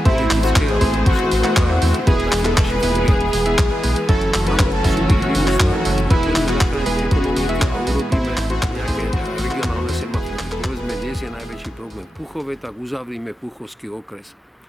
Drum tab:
HH |xxoxxxoxxxoxx-ox|xxoxxxoxxxoxx-ox|xxoxxxoxxxoxx-ox|xxoxxxoxxxoxx-ox|
CP |--x-x------xx---|--xxx-------x---|--x-x------xx---|--xxx-------x---|
BD |o---o-o-o---o---|o---o---o---o---|o---o-o-o---o---|o---o---o---o---|

HH |xxoxxxoxxxoxx-ox|xxoxxxoxxxoxx-ox|xxoxxxoxxxoxxxox|
CP |--x-x------xx---|--xxx-------x---|--xxx------xx---|
BD |o---o-o-o---o---|o---o---o---o---|o---o-o-o---o---|